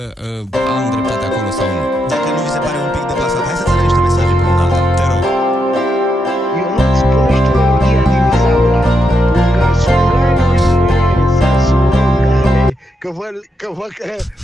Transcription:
0.53 C3 G3 C4 E4 C5
1.04 G3 C4 E4 C5
1.31 C4 E4 C5
1.57 G3 C4 E4 C5
2.11 A#2 D3 F3 A#3 D4 A#4
2.62 F3 A#3 D4 A#4
3.13 F3 A#3 D4 A#4
3.39 F3 A#3 D4 A#4
3.66 F1 F3 C4 F4 A4
4.17 F3 C4 F4 A4
4.43 C4 F4 A4
4.69 F3 C4 F4 A4
5.22 C3 G3 C4 E4 G4
5.73 G3 C4 E4 G4
6.25 G3 C4 E4 G4
6.78 C2 C3 G3 C4 E4 G4
7.04 C2
7.29 C2 G3 C4 E4 G4
7.54 C2 C4 E4 G4
7.80 C2 G3 C4 E4 G4
8.06 C2 C4 E4 G4
8.32 A#1 A#2 D3 F3 A#3 D4 A#4
8.58 A#1
8.82 A#1 F3 A#3 D4 A#4
9.09 A#1 F3 A#3 D4 A#4
9.35 A#1 F3 A#3 D4 A#4
9.61 E1 F3 A#3 D4 A#4
9.86 F1 F3 C4 F4 A4
10.13 F1
10.36 F1 F3 C4 F4 A4
10.65 F1
10.88 F1 F3 C4 F4 A4
11.16 F1
11.41 C2 C3 G3 C4 E4 G4
11.68 C2
11.92 C2 G3 C4 E4 G4
12.19 C2
12.44 C2 G3 C4 E4 G4

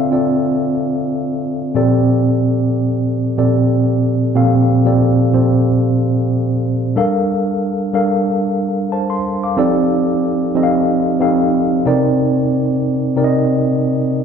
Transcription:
Already playing: D3 C4 F4 A4 D5 E5 F5
0.11 D3 C4 F4 A4 D5
1.74 A#2 F3 C4 G4 A4 D5
3.37 A#2 F3 C4 G4 A4 D5
4.35 A#2 F3 C4 G4 A4 F5
4.85 A#2 F3 C4 G4 A4 D5
5.32 A#2 F3 C4 G4 A4 C5
6.96 G3 D4 A4 A#4 F5
7.93 G3 D4 A4 A#4 F5
8.92 C5 A5
9.10 C6
9.43 F5 D6
9.57 F3 C4 D#4 G4 A4 D5
10.55 F3 C4 D#4 G4 A4 D#5
10.63 F5
11.20 F3 C4 D#4 G4 A4 F5
11.85 C3 C4 D#4 A#4 D5
13.16 C3 C4 D#4 A#4 D5
13.24 D#5

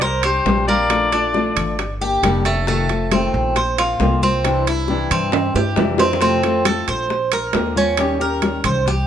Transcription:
Already playing: C2
0.01 A#4 C5, muted nylon-string guitar stroke, high bongo, high conga, high timbale
0.23 C4 D4 G4 C5, high bongo, high conga, high timbale
0.46 A#1 C3 G3 C4 D4 G4, high bongo, low bongo, high conga, low timbale
0.67 A#3 C4 D4 G4 D5, high bongo, high conga
0.89 F3 A3 D4 F4, high bongo, high conga, high timbale
1.12 A3 D4 F4, high bongo, high conga, high timbale
1.34 F3 A3 D4 F4, high bongo, high conga
1.56 G1, high conga, low conga, high timbale
1.79 muted nylon-string guitar stroke, high bongo, high conga, high timbale
2.01 A#3 D4 G4, high bongo, high conga
2.23 F1 D3 G3 A#3 D4 G4, high bongo, low bongo, high conga, high timbale
2.45 A3 A#3 D4 G4, high bongo, high conga, high timbale
2.67 C3 D#3 A3 C4 F4, high bongo, high conga
2.89 A3 C4 F4, high bongo, high conga, high timbale
3.12 C3 D#3 A3 C4 F4, high bongo, high conga, high timbale
3.34 A#1, high conga
3.56 C5, muted nylon-string guitar stroke, high bongo, high conga, high timbale
3.78 A#3 C4 F4, high bongo, high conga, high timbale
4.00 C2 D3 A#3 C4 F4, high bongo, low bongo, high conga, low timbale
4.22 A#3 C4 F4, high bongo, high conga
4.44 C3 E3 G3 D4 E4, high bongo, high conga, high timbale
4.67 G3 D4 E4, high bongo, high conga, high timbale
4.88 C3 E3 G3 D4 E4, high bongo, high conga
5.11 G2 C4, high conga, low conga, high timbale
5.32 muted nylon-string guitar stroke, high bongo, high conga, low conga, high timbale
5.54 G2 G3 D4 E4 G4, high bongo, high conga, low timbale
5.76 F2 C3 E3 G3 D4 E4, high bongo, low bongo, high conga, low timbale
5.98 G3 C4 D4 E4, high bongo, high conga, low timbale
6.13 low bongo
6.21 C3 F3 A3 C4 F4, high bongo, high conga, high timbale
6.43 F3 A3 C4 F4, high bongo, high conga, high timbale
6.65 F3 A3 C4 F4 A4, high bongo, high conga, high timbale, low timbale
6.88 A#1 C5, high bongo, high conga, high timbale
7.10 muted nylon-string guitar stroke, high bongo, high conga
7.32 A#4, high bongo, high conga, high timbale
7.53 D#2 D3 A#3 C4 F4, high bongo, low bongo, high conga, high timbale, low timbale
7.76 A#3 C4 C#4 F4, high conga
7.97 D#3 G3 C#4 G4, high bongo, high conga, high timbale
8.20 G3 C#4 G4 A#4, high conga
8.42 D#3 G3 C#4 G4, high bongo, high conga, high timbale, low timbale
8.64 C2 C5, high bongo, high conga, low conga, high timbale
8.87 G4, muted nylon-string guitar stroke, high bongo, high conga, low conga

